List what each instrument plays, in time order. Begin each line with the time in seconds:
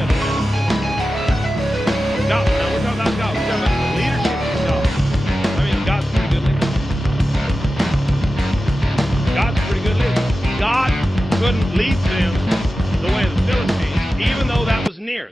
Already playing: picked electric bass C2
0.08 picked electric bass C#1, distorted electric guitar C#2 G#2 C#3 G#3 E4, kick, crash
0.22 lead electric guitar C#6
0.37 distorted electric guitar C#2 G#2, lead electric guitar B5, open hi-hat
0.53 lead electric guitar G#5
0.68 picked electric bass C#1, distorted electric guitar C#2 G#2, lead electric guitar B5, snare, open hi-hat
0.82 lead electric guitar G#5, snare
0.96 picked electric bass C#1, distorted electric guitar C#2 G#2 C#3 G#3 E4, lead electric guitar F#5, open hi-hat
1.14 lead electric guitar E5
1.27 picked electric bass C#1, distorted electric guitar C#2 G#2, lead electric guitar F#5, kick, open hi-hat
1.44 lead electric guitar E5
1.56 picked electric bass C#1, distorted electric guitar C#2 G#2, lead electric guitar C#5, open hi-hat
1.73 lead electric guitar B4, snare
1.86 picked electric bass C#1, distorted electric guitar C#2 G#2 C#3, lead electric guitar C#5, snare, open hi-hat
2.16 picked electric bass C#1, distorted electric guitar C#2 G#2, lead electric guitar C#5, open hi-hat
2.46 picked electric bass C#1, distorted electric guitar C#2 G#2 C#3 G#3 E4, kick, open hi-hat
2.76 distorted electric guitar C#2 G#2, open hi-hat
3.05 picked electric bass C#1, distorted electric guitar C#2 G#2, snare, open hi-hat
3.23 snare
3.34 picked electric bass C#1, distorted electric guitar C#2 G#2 C#3 G#3 E4, lead electric guitar E5, open hi-hat
3.50 lead electric guitar F#5
3.65 picked electric bass E1, distorted electric guitar E2 B2 E3, lead electric guitar G#5, kick, open hi-hat
3.93 picked electric bass C#1, distorted electric guitar E2 B2, open hi-hat
4.12 snare
4.23 picked electric bass D1, distorted electric guitar D2 A2 D3, lead electric guitar F#5, snare, open hi-hat
4.41 lead electric guitar D5
4.53 picked electric bass D1, distorted electric guitar D2 A2, lead electric guitar C#5, snare
4.69 floor tom
4.83 picked electric bass C#1, distorted electric guitar C#2, kick, crash
4.97 picked electric bass C#1, distorted electric guitar C#2, kick
5.12 picked electric bass C#1, distorted electric guitar C#2, kick, crash
5.26 picked electric bass F#1, distorted electric guitar F#2, kick, snare
5.44 snare, crash
5.56 picked electric bass C#1, distorted electric guitar C#2, kick
5.70 picked electric bass G1, distorted electric guitar G2, kick, crash
5.85 picked electric bass C#1, distorted electric guitar C#2, kick
6.01 crash
6.14 picked electric bass A1, distorted electric guitar A2, kick
6.28 distorted electric guitar C#2
6.32 picked electric bass C#1, kick, crash
6.44 picked electric bass C#1, distorted electric guitar C#2, kick
6.59 picked electric bass C#1, distorted electric guitar C#2, snare, crash
6.73 picked electric bass C#1, distorted electric guitar C#2, kick
6.90 picked electric bass C#1, distorted electric guitar C#2, kick, crash
7.05 picked electric bass C#1, distorted electric guitar C#2, kick
7.20 picked electric bass C#1, distorted electric guitar C#2, kick, crash
7.35 picked electric bass C#1, distorted electric guitar C#2, kick
7.49 picked electric bass C#1, distorted electric guitar C#2, kick, crash
7.64 picked electric bass C#1, distorted electric guitar C#2, kick
7.76 picked electric bass E1, distorted electric guitar E2, snare, crash
7.94 picked electric bass C#1, distorted electric guitar C#2, kick
8.08 picked electric bass C#1, distorted electric guitar C#2, kick, crash
8.22 picked electric bass C#1, distorted electric guitar C#2, kick
8.38 picked electric bass F#1, distorted electric guitar F#2, kick, crash
8.53 picked electric bass C#1, distorted electric guitar C#2, kick
8.67 picked electric bass C#1, distorted electric guitar C#2, kick, crash
8.82 picked electric bass C#1, distorted electric guitar C#2, kick
8.96 picked electric bass C#1, distorted electric guitar C#2, snare, crash
9.11 picked electric bass C#1, distorted electric guitar C#2, kick
9.26 picked electric bass B1, distorted electric guitar B2, kick, crash
9.42 picked electric bass C#1, distorted electric guitar C#2, kick
9.56 picked electric bass F#1, distorted electric guitar F#2, kick, crash
9.71 picked electric bass F#1, distorted electric guitar F#2, kick
9.85 picked electric bass F#1, distorted electric guitar F#2, kick, crash
9.99 picked electric bass B1, distorted electric guitar B2, kick, snare
10.16 snare, crash
10.29 picked electric bass F#1, distorted electric guitar F#2, kick
10.43 picked electric bass C2, distorted electric guitar C3, kick, crash
10.57 picked electric bass F#1, distorted electric guitar F#2, kick
10.74 crash
10.86 picked electric bass D2, distorted electric guitar D3, kick
11.01 picked electric bass F#1, distorted electric guitar F#2, kick, crash
11.15 picked electric bass F#1, distorted electric guitar F#2, kick
11.29 picked electric bass F#1, distorted electric guitar F#2, snare, crash
11.45 picked electric bass F#1, distorted electric guitar F#2, kick
11.59 picked electric bass F#1, distorted electric guitar F#2, kick, crash
11.74 picked electric bass F#1, distorted electric guitar F#2, kick
11.88 picked electric bass F#1, distorted electric guitar F#2, kick, crash
12.03 picked electric bass F#1, distorted electric guitar F#2, kick
12.19 picked electric bass F#1, distorted electric guitar F#2, kick, crash
12.33 picked electric bass F#1, distorted electric guitar F#2, kick
12.37 snare
12.47 picked electric bass A1, distorted electric guitar A2, crash
12.52 snare
12.63 picked electric bass F#1, distorted electric guitar F#2, kick
12.77 picked electric bass F#1, distorted electric guitar F#2, kick, crash
12.92 picked electric bass F#1, distorted electric guitar F#2, kick
13.06 picked electric bass B1, distorted electric guitar B2, kick, crash
13.22 picked electric bass F#1, distorted electric guitar F#2, kick
13.36 picked electric bass F#1, distorted electric guitar F#2, kick, crash
13.50 picked electric bass F#1, distorted electric guitar F#2, kick
13.64 picked electric bass F#1, distorted electric guitar F#2
13.68 snare, crash
13.79 picked electric bass F#1, distorted electric guitar F#2, kick
13.95 picked electric bass E2, distorted electric guitar E3, kick, crash
14.09 picked electric bass F#1, distorted electric guitar F#2, kick
14.23 picked electric bass C#1, distorted electric guitar C#2, kick, crash
14.38 picked electric bass C#1, distorted electric guitar C#2, kick
14.54 picked electric bass C#1, distorted electric guitar C#2, kick, crash
14.67 picked electric bass F#1, distorted electric guitar F#2, kick